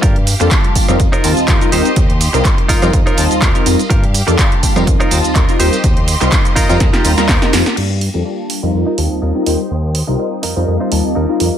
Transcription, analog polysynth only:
X:1
M:4/4
L:1/16
Q:"Swing 16ths" 1/4=124
K:Fmix
V:1 name="Analog polysynth"
z3 [G,B,DFA] [G,B,DFa]3 [G,CEFB]3 [G,CEFa]3 [G,CEFB] [G,CEFB] z | z3 [G,CEFB] G,3 [G,CEFB]3 [G,CEFa]3 [G,CEFB] [G,CEFB] z | z3 [G,B,DFA] [G,B,DFa]3 [G,CEFB]3 [G,CEFa]3 [G,CEFB] [G,CEFB] z | z3 [G,CEFB] [G,CF]3 [G,CEFB]3 [G,CEFB] [G,CEFB]2 [G,CEFB] [G,CEFB] z |
z3 [G,B,DFA] [G,B,DFa]3 [G,CEFB]3 [G,CEFa]3 [G,CEFB] [G,CEFB] z | z3 [G,CEFB] [G,CEFB]3 [G,CEFB]3 [G,CEFa]3 [G,CEFB] [G,CEFB] z |]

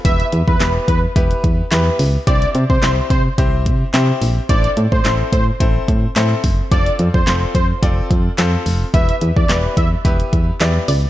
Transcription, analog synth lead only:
X:1
M:4/4
L:1/16
Q:1/4=108
K:Ephr
V:1 name="Analog synth lead"
e2 z B2 z B z8 z | d2 z c2 z c z8 z | d2 z c2 z c z8 z | d2 z c2 z c z8 z |
e2 z d2 z e z8 z |]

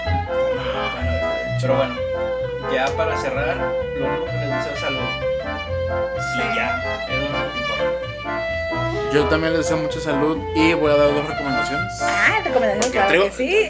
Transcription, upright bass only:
X:1
M:2/4
L:1/8
Q:1/4=128
K:none
V:1 name="Upright bass" clef=bass
F,, z C,,2 | E,, z B,,,2 | F,,,2 C,,2 | F,,,2 C,,2 |
D,,2 B,,,2 | A,,, C,, D,, E,, | F,,,2 C,,2 | F,,,2 C,,2 |
D,,2 A,,,2 | E,, B,,, D,, E,, | F,,2 C,,2 | F,,2 C,,2 |
D,,2 A,,,2 | A,,,2 E,,2 |]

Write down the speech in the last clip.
Van a ver, van a ver. Pero bueno, ya para cerrar, lo único que les deseo es salud. Sí. Y ya, es lo único que importa. Yo también les deseo mucha salud y voy a dar dos recomendaciones. Ah, recomendación, Porque claro traigo- que sí.